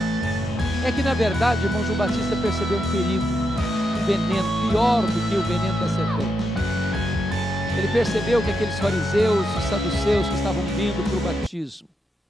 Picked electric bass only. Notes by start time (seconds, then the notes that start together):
Already playing: A1
0.22 F#1
0.60 E1
0.97 E1
1.34 E1
1.71 E1
2.09 G#1
2.46 E1
2.84 E1
3.21 C#2
3.58 A1
3.95 A1
4.33 A1
4.70 A1
5.07 A1
5.45 A1
5.83 A1
6.20 A1
6.57 F#1
6.94 F#1
7.32 F#1
7.70 F#1
8.07 A1
8.44 F#1
8.82 F#1
9.19 F#2
9.56 C#2
9.93 C#2
10.31 C#2
10.69 B1
11.06 C#2
11.43 E2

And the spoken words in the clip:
É que, na verdade, irmão João Batista percebeu um perigo, um veneno pior do que o veneno da serpente. Ele percebeu que aqueles fariseus e saduceus que estavam vindo para o batismo,